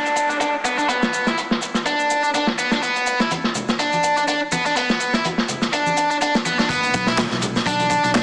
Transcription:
Already playing: distorted electric guitar D4, downlifter
0.06 closed hi-hat, shaker
0.16 closed hi-hat, shaker
0.29 distorted electric guitar D4, closed hi-hat, shaker
0.40 distorted electric guitar D4, closed hi-hat, shaker
0.65 distorted electric guitar B3, closed hi-hat, shaker
0.78 distorted electric guitar D4, closed hi-hat, shaker
0.89 distorted electric guitar B3, closed hi-hat, shaker
1.03 snare, shaker
1.13 closed hi-hat, shaker
1.27 distorted electric guitar E4, snare, shaker
1.38 closed hi-hat, shaker
1.51 snare
1.62 closed hi-hat, shaker
1.74 snare, shaker
1.86 distorted electric guitar D4, closed hi-hat, shaker
2.00 shaker
2.10 closed hi-hat, shaker
2.23 distorted electric guitar D4, shaker
2.34 distorted electric guitar D4, closed hi-hat, shaker
2.47 snare
2.58 distorted electric guitar B3, closed hi-hat, shaker
2.71 distorted electric guitar D4, snare, shaker
2.83 distorted electric guitar B3, closed hi-hat, shaker
2.96 closed hi-hat, shaker
3.07 closed hi-hat, shaker
3.20 distorted electric guitar E4, snare, shaker
3.31 closed hi-hat, high conga, shaker
3.44 snare
3.55 closed hi-hat, low conga, shaker
3.69 snare, shaker
3.79 distorted electric guitar D4, closed hi-hat, shaker
3.93 closed hi-hat, high conga, shaker
4.03 closed hi-hat, shaker
4.17 distorted electric guitar D4, closed hi-hat, shaker
4.28 distorted electric guitar D4, closed hi-hat, shaker
4.52 distorted electric guitar B3, closed hi-hat, high conga, shaker
4.66 distorted electric guitar D4, closed hi-hat, shaker
4.76 distorted electric guitar B3, closed hi-hat, shaker
4.90 snare, shaker
5.00 closed hi-hat, shaker
5.13 distorted electric guitar E4, snare, shaker
5.25 closed hi-hat, high conga, shaker
5.38 snare
5.49 closed hi-hat, low conga, shaker
5.62 snare, shaker
5.73 distorted electric guitar D4, closed hi-hat, shaker
5.86 high conga, shaker
5.97 closed hi-hat, shaker
6.11 distorted electric guitar D4, shaker
6.21 distorted electric guitar D4, closed hi-hat, shaker
6.35 snare, shaker
6.45 distorted electric guitar B3, closed hi-hat, high conga, shaker
6.59 distorted electric guitar D4, snare, shaker
6.69 distorted electric guitar B3, kick, closed hi-hat, impact, shaker
6.83 closed hi-hat, shaker
6.94 fingered electric bass B1, kick, closed hi-hat, shaker
7.07 distorted electric guitar E4, snare, shaker
7.18 snare, clap, closed hi-hat, high conga, shaker
7.31 fingered electric bass B1, snare, shaker
7.42 closed hi-hat, low conga, shaker
7.56 snare, shaker
7.66 fingered electric bass B1, distorted electric guitar D4, kick, closed hi-hat, shaker
7.80 closed hi-hat, high conga, shaker
7.90 kick, closed hi-hat, shaker
8.04 fingered electric bass B1, distorted electric guitar D4, closed hi-hat, shaker
8.15 distorted electric guitar D4, snare, clap, closed hi-hat, shaker

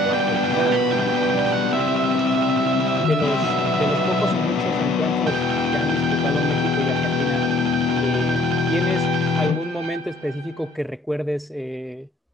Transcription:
Already playing: distorted electric guitar G3 B3 D4, vibraphone D5, lead electric guitar F#5
0.13 lead electric guitar G5
0.20 lead electric guitar G5
0.28 lead electric guitar G5
0.33 distorted electric guitar G3 B3 D4, lead electric guitar G5
0.44 lead electric guitar G5
0.52 distorted electric guitar B2 G3 B3 D4, vibraphone B4, lead electric guitar G5
0.60 lead electric guitar G5
0.67 lead electric guitar G5
0.71 lead electric guitar B5
0.91 distorted electric guitar B2 G3 B3 D4, lead electric guitar G5
1.00 lead electric guitar G5
1.07 lead electric guitar G5
1.12 distorted electric guitar G3 B3 D4, lead electric guitar G5
1.23 lead electric guitar G5
1.30 distorted electric guitar B2 G3, vibraphone D5, lead electric guitar G5
1.34 distorted electric guitar B3 D4
1.39 lead electric guitar G5
1.46 lead electric guitar G5
1.52 lead electric guitar F#5
1.73 distorted electric guitar C3 G3 C4 E4, lead electric guitar E5
1.80 lead electric guitar E5
1.88 lead electric guitar E5
1.96 lead electric guitar E5
2.04 lead electric guitar E5
2.11 distorted electric guitar C3, lead electric guitar E5
2.16 distorted electric guitar G3 C4 E4, lead electric guitar E5
2.27 lead electric guitar E5
2.35 distorted electric guitar G3 C4 E4, lead electric guitar E5
2.42 lead electric guitar E5
2.50 lead electric guitar E5
2.57 distorted electric guitar C3 G3 C4 E4, lead electric guitar E5
2.67 lead electric guitar E5
2.73 lead electric guitar E5
2.79 distorted electric guitar G3 C4 E4, lead electric guitar E5
2.88 lead electric guitar E5
2.97 lead electric guitar E5, muted distorted electric guitar stroke
3.05 lead electric guitar E5
3.12 lead electric guitar E5
3.20 distorted electric guitar C4 E4, lead electric guitar E5
3.24 distorted electric guitar G3, lead electric guitar E5
3.34 lead electric guitar E5
3.43 distorted electric guitar B2 F#3 B3 D4, lead electric guitar E5
3.50 lead electric guitar E5
3.59 lead electric guitar E5
3.65 distorted electric guitar F#3 B3 D4, lead electric guitar E5
3.74 lead electric guitar E5
3.82 lead electric guitar E5
3.87 distorted electric guitar B2 F#3 B3 D4, lead electric guitar E5
3.98 lead electric guitar E5
4.05 lead electric guitar E5
4.12 lead electric guitar E5
4.20 lead electric guitar E5
4.32 distorted electric guitar B2 F#3 B3 D4
4.56 distorted electric guitar F#3 B3 D4
4.79 distorted electric guitar B2 F#3 B3 D4
5.24 distorted electric guitar E2 B2, lead electric guitar G5
5.28 distorted electric guitar E3
5.35 lead electric guitar G5
5.42 lead electric guitar G5
5.50 lead electric guitar G5
5.58 lead electric guitar G5
5.65 lead electric guitar G5
5.73 lead electric guitar G5
5.81 lead electric guitar G5
5.90 lead electric guitar G5
5.97 lead electric guitar G5
6.04 lead electric guitar G5
6.12 lead electric guitar G5
6.19 lead electric guitar G5
6.27 lead electric guitar G5
6.36 lead electric guitar G5
6.43 lead electric guitar G5
6.51 lead electric guitar G5
6.58 lead electric guitar G5
6.66 lead electric guitar G5
6.74 lead electric guitar G5
6.81 lead electric guitar G5
6.89 lead electric guitar G5
6.97 lead electric guitar G5
7.03 lead electric guitar G5
7.13 lead electric guitar G5
7.20 lead electric guitar G5
7.27 lead electric guitar G5
7.36 lead electric guitar G5
7.43 lead electric guitar G5
7.51 lead electric guitar G5
7.59 lead electric guitar G5
7.66 lead electric guitar G5
7.74 lead electric guitar G5
7.82 lead electric guitar G5
7.90 lead electric guitar G5
7.98 lead electric guitar G5
8.04 lead electric guitar G5
8.14 lead electric guitar G5
8.20 lead electric guitar G5
8.29 lead electric guitar G5
8.36 lead electric guitar G5
8.44 lead electric guitar G5
8.52 lead electric guitar G5
8.58 lead electric guitar G5
8.67 lead electric guitar G5
8.74 lead electric guitar G5
8.82 lead electric guitar G5
8.91 lead electric guitar G5
8.96 lead electric guitar G5
9.05 lead electric guitar G5
9.14 lead electric guitar G5
9.22 lead electric guitar G5
9.27 lead electric guitar G5
9.36 lead electric guitar G5

